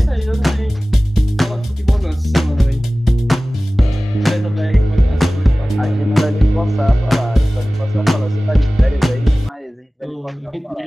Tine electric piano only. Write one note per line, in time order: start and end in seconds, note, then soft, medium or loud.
0.00 0.31 C#2 loud
0.33 0.67 C#2 medium
0.69 1.14 G#2 medium
1.17 1.39 G#2 medium
1.41 1.63 A#2 medium
1.65 1.87 C#2 medium
1.88 2.22 D#2 medium
2.24 2.58 D#2 medium
2.60 3.04 A#2 medium
3.07 3.30 A#2 loud
3.31 3.53 C3 medium
3.54 3.77 G2 medium
3.79 4.12 G#2 loud
4.15 4.94 G#2 loud
4.98 5.20 D#2 loud
5.22 5.44 F#2 medium
5.46 5.68 G#2 medium
5.70 6.03 G#2 loud
6.05 6.39 G#2 loud
6.41 6.85 G#2 medium
6.89 7.33 A#2 medium
7.36 7.92 G#2 medium
7.95 8.75 G#2 loud
8.79 9.01 C2 loud
9.03 9.25 A#2 medium
9.27 9.49 G#2 medium